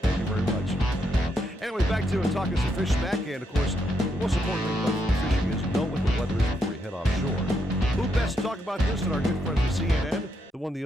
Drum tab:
CC |x-x-x-x-x-x-x-x-|x-x-x-x-x-x-x-x-|x-x-x-x-x-x-x-x-|x-x-x-x-x-x-x-x-|
SD |----o-------o---|----o-------o---|----o-------o---|----o-------o---|
BD |o------o--o-----|o------o--o-----|o------o------o-|o------o--o-----|

CC |x-x-x-x-x-x-x-x-|x-x-x-x-x-x-x-x-|
SD |----o-------o---|----o-------o---|
BD |o------o--o-----|o------o--o-----|